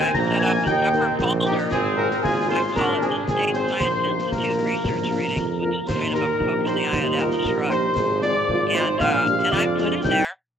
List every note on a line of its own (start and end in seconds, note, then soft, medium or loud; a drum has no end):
0.00 0.11 C4 loud
0.00 0.13 G#5 loud
0.00 snare medium
0.14 0.58 A#1 loud
0.14 0.68 A#3 loud
0.14 0.41 A#5 loud
0.14 0.26 A#5 loud
0.14 0.20 A#6 loud
0.14 concert bass drum medium
0.14 snare medium
0.39 0.50 A#3 medium
0.39 0.50 D#4 medium
0.39 0.50 A#4 medium
0.39 0.52 G#5 loud
0.39 0.65 G#5 loud
0.39 0.64 G#6 loud
0.66 1.10 D#2 loud
0.66 0.92 D#4 loud
0.66 1.15 G5 loud
0.66 1.16 G5 loud
0.66 1.15 G6 loud
0.66 concert bass drum medium
0.66 snare medium
0.93 1.03 A#3 medium
0.93 1.18 C4 loud
0.93 1.03 D#4 medium
0.93 1.03 A#4 medium
0.93 snare medium
1.19 1.62 A#1 loud
1.19 1.46 A#3 medium
1.19 concert bass drum medium
1.19 snare medium
1.44 1.54 A#3 medium
1.44 1.54 D#4 medium
1.44 1.70 D#4 loud
1.44 1.56 G4 loud
1.44 1.57 G4 loud
1.44 1.54 A#4 medium
1.44 1.51 G5 loud
1.44 snare medium
1.58 snare medium
1.70 2.14 G#1 loud
1.70 2.20 C4 loud
1.70 1.83 G#4 loud
1.70 1.95 G#4 loud
1.70 1.77 G#5 loud
1.70 concert bass drum medium
1.70 snare medium
1.70 crash soft
1.96 2.07 C4 medium
1.96 2.07 F4 medium
1.96 2.07 G#4 medium
1.96 2.09 A#4 loud
1.96 2.21 A#4 loud
1.96 2.02 A#5 loud
2.11 snare medium
2.22 2.66 G#1 loud
2.22 2.76 F4 loud
2.22 2.49 G#4 medium
2.22 2.48 G#4 loud
2.22 2.51 G#5 loud
2.22 concert bass drum medium
2.22 snare medium
2.48 2.58 C4 medium
2.48 2.58 F4 medium
2.48 2.58 G#4 medium
2.48 2.61 C5 loud
2.48 2.62 C5 loud
2.48 2.75 C6 loud
2.75 3.19 G#1 medium
2.75 3.23 D4 loud
2.75 2.99 A#4 loud
2.75 2.82 A#5 medium
2.75 concert bass drum medium
2.75 snare medium
3.01 3.11 C4 medium
3.01 3.11 F4 medium
3.01 3.13 G#4 loud
3.01 3.11 G#4 medium
3.01 3.27 G#4 medium
3.01 3.08 G#5 medium
3.01 snare medium
3.27 3.71 G#1 medium
3.27 3.79 C4 medium
3.27 3.52 G#4 medium
3.27 3.52 G#5 medium
3.27 concert bass drum medium
3.27 snare medium
3.53 3.63 C4 medium
3.53 3.63 F4 medium
3.53 3.63 G#4 medium
3.53 3.78 C5 medium
3.53 3.66 C5 loud
3.53 3.60 C6 medium
3.53 snare medium
3.67 snare medium
3.78 4.23 A#1 medium
3.78 5.61 A#3 medium
3.78 4.34 C5 medium
3.78 4.28 C5 medium
3.78 4.28 C6 medium
3.78 concert bass drum medium
3.78 snare medium
3.78 crash soft
4.06 4.15 A#3 medium
4.06 4.15 D#4 medium
4.06 4.16 G4 medium
4.19 snare medium
4.32 4.75 A#1 medium
4.32 5.58 A#4 medium
4.32 5.61 A#4 medium
4.32 5.58 A#5 medium
4.32 concert bass drum medium
4.32 snare medium
4.59 4.68 A#3 medium
4.59 4.68 D#4 medium
4.59 4.68 G4 medium
4.84 5.27 A#1 medium
4.84 concert bass drum medium
4.84 snare medium
5.10 5.20 A#3 medium
5.10 5.20 D4 medium
5.10 5.20 F4 medium
5.36 5.75 F2 medium
5.36 concert bass drum medium
5.36 snare medium
5.61 5.71 A#3 medium
5.61 5.71 D4 medium
5.61 5.71 F4 medium
5.61 5.73 A#4 medium
5.61 5.74 A#4 medium
5.61 5.89 A#5 medium
5.87 6.31 D#2 medium
5.87 7.93 G3 medium
5.87 6.42 D#4 medium
5.87 7.93 D#4 medium
5.87 5.99 C5 medium
5.87 6.01 C5 medium
5.87 6.15 C6 medium
5.87 concert bass drum medium
5.87 snare medium
5.87 crash medium
6.13 6.24 A#3 medium
6.13 6.24 D#4 medium
6.13 6.24 G4 medium
6.13 6.62 A#4 loud
6.13 6.63 A#4 medium
6.13 6.68 A#5 medium
6.13 snare medium
6.40 6.83 A#1 medium
6.40 6.93 G4 medium
6.40 concert bass drum medium
6.65 6.75 A#3 medium
6.65 6.75 D#4 medium
6.65 6.75 G4 medium
6.65 7.15 C5 medium
6.65 7.20 C5 loud
6.65 7.17 C6 medium
6.65 snare medium
6.92 7.36 D#2 medium
6.92 7.20 D#4 medium
6.92 concert bass drum medium
6.92 snare medium
7.18 7.28 A#3 medium
7.18 7.28 D#4 medium
7.18 7.47 F4 medium
7.18 7.27 G4 medium
7.18 7.44 A#4 loud
7.18 7.31 A#4 medium
7.18 7.24 A#5 medium
7.18 snare medium
7.31 snare medium
7.43 7.88 A#1 medium
7.43 7.99 G4 medium
7.43 7.69 A#4 medium
7.43 7.57 A#4 medium
7.43 7.49 A#5 medium
7.43 concert bass drum medium
7.43 snare medium
7.69 7.79 A#3 medium
7.69 7.79 D#4 medium
7.69 7.79 G4 medium
7.69 8.19 C5 loud
7.69 8.23 C5 medium
7.69 8.24 C6 medium
7.69 snare medium
7.96 8.40 G#1 loud
7.96 8.97 F3 medium
7.96 9.01 C4 medium
7.96 8.49 G#4 medium
7.96 concert bass drum medium
7.96 snare medium
7.96 crash soft
8.22 8.31 G#3 medium
8.22 8.32 C4 medium
8.22 8.32 F4 medium
8.22 8.76 D5 loud
8.22 8.71 D5 medium
8.22 8.73 D6 loud
8.22 snare medium
8.48 8.92 G#1 loud
8.48 8.61 F4 medium
8.48 concert bass drum medium
8.74 8.84 G#3 medium
8.74 8.84 C4 medium
8.74 8.87 D#4 medium
8.74 8.84 F4 medium
8.74 9.01 C5 loud
8.74 8.87 C5 loud
8.74 8.80 C6 medium
8.74 snare medium
8.98 9.44 A#1 medium
8.98 10.04 G#3 medium
8.98 10.00 D4 medium
8.98 9.25 D4 medium
8.98 9.53 F5 loud
8.98 9.50 F5 loud
8.98 9.53 F6 loud
8.98 concert bass drum medium
8.98 snare medium
9.26 9.35 G#3 medium
9.26 9.36 D4 medium
9.26 9.36 F4 medium
9.26 9.55 G4 medium
9.26 snare medium
9.39 snare medium
9.52 9.96 F2 loud
9.52 9.80 F4 medium
9.52 9.78 D5 loud
9.52 9.64 D5 medium
9.52 9.78 D6 loud
9.52 concert bass drum medium
9.52 snare medium
9.78 9.88 G#3 medium
9.78 10.06 D4 medium
9.78 9.88 D4 medium
9.78 9.89 F4 medium
9.78 snare medium
10.04 10.25 C2 loud
10.04 10.25 G3 loud
10.04 10.25 D#4 loud
10.04 10.25 D#4 medium
10.04 10.25 D#4 loud
10.04 10.25 G5 loud
10.04 10.25 G6 loud
10.04 concert bass drum medium
10.04 snare medium
10.04 crash soft